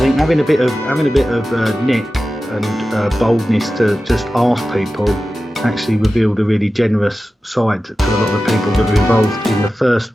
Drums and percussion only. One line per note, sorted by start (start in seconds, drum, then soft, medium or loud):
0.19 kick loud
0.19 crash medium
0.47 closed hi-hat medium
0.68 cross-stick medium
0.68 closed hi-hat medium
0.96 closed hi-hat medium
1.16 kick medium
1.16 closed hi-hat medium
1.44 closed hi-hat medium
1.65 cross-stick loud
1.65 closed hi-hat medium
1.93 closed hi-hat medium
2.04 cross-stick soft
2.15 kick loud
2.15 closed hi-hat medium
2.42 closed hi-hat medium
2.63 cross-stick medium
2.63 closed hi-hat medium
2.91 closed hi-hat medium
3.11 kick medium
3.11 closed hi-hat medium
3.39 closed hi-hat medium
3.60 cross-stick medium
3.60 closed hi-hat medium
3.88 closed hi-hat medium
4.09 kick loud
4.09 closed hi-hat medium
4.37 closed hi-hat medium
4.58 cross-stick loud
4.58 closed hi-hat medium
4.86 closed hi-hat medium
4.97 cross-stick soft
5.07 kick medium
5.07 closed hi-hat medium
5.35 closed hi-hat medium
5.55 cross-stick loud
5.55 closed hi-hat medium
5.83 closed hi-hat medium
6.04 kick loud
6.04 crash medium
8.00 kick loud
8.00 crash loud
8.27 ride medium
8.48 snare loud
8.48 ride medium
8.75 kick medium
8.75 ride medium
8.86 snare soft
8.96 kick loud
8.96 ride medium
9.23 ride medium
9.45 snare loud
9.45 ride medium